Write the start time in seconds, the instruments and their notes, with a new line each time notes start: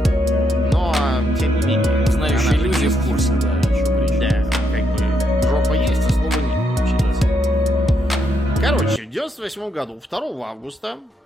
Already playing: ambient pad B3 D#5, harp F#4 A#4, synth texture D#5
0.05 808-style bass C#2, ambient pad C#3 G#3 E4, synth texture B3 E4, harp C#5, kick, closed hi-hat
0.27 closed hi-hat
0.50 closed hi-hat
0.72 808-style bass C#2, kick
0.95 clap, closed hi-hat
1.39 808-style bass C#2, harp B4, closed hi-hat
1.62 808-style bass G#2, harp C#5, closed hi-hat
1.83 808-style bass C#2, ambient pad C#4, harp B4, closed hi-hat
2.06 808-style bass C#2, kick, closed hi-hat
2.29 808-style bass C#2, harp D#5, closed hi-hat
2.51 808-style bass C#2, kick
2.74 clap, closed hi-hat
3.19 808-style bass C#2, closed hi-hat
3.41 closed hi-hat
3.52 808-style bass E2
3.63 808-style bass B1, ambient pad F#3 D#5, harp C#5, synth texture A#5, kick, closed hi-hat
3.85 closed hi-hat
4.08 closed hi-hat
4.30 808-style bass B1, kick
4.53 clap, closed hi-hat
4.98 808-style bass B1, harp B4, closed hi-hat
5.20 harp C#5, closed hi-hat
5.42 808-style bass B1, harp B4, closed hi-hat
5.65 closed hi-hat
5.87 808-style bass B1, harp A#4, closed hi-hat
6.09 808-style bass B1, kick
6.32 clap, closed hi-hat
6.54 808-style bass B2
6.76 808-style bass B1, harp F#4, closed hi-hat
6.99 808-style bass B1, harp A#4, kick, closed hi-hat
7.21 808-style bass C#2, ambient pad C#3 G#3 B3 E4, synth texture E4 D#5, harp C#5, kick, closed hi-hat
7.44 closed hi-hat
7.66 closed hi-hat
7.88 808-style bass C#2, kick
8.11 clap, closed hi-hat
8.56 808-style bass C#2, harp B4, closed hi-hat
8.78 808-style bass G#2, harp C#5, closed hi-hat